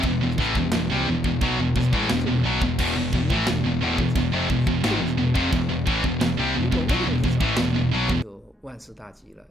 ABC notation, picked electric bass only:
X:1
M:4/4
L:1/16
Q:1/4=87
K:none
V:1 name="Picked electric bass" clef=bass
E,,, E,,, A,,, E,,, E,,, C,, E,,, E,,, B,,, E,,, E,,, A,,, E,,, E,,, B,,, E,,, | E,,, E,,, E,,, A,,, E,,, E,,, E,,, E,,, E,,, F,,, E,,, E,,, ^G,,, E,,, E,,, F,,, | E,,, E,,, A,,, E,,, E,,, C,, E,,, E,,, B,,, E,,, E,,, A,,, E,,, E,,, B,,, E,,, |]